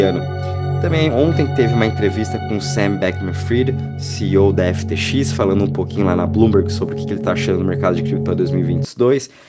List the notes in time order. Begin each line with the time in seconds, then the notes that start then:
Already playing: F#2 C#3 A3 G#4 F#5
1.76 F#2 C#3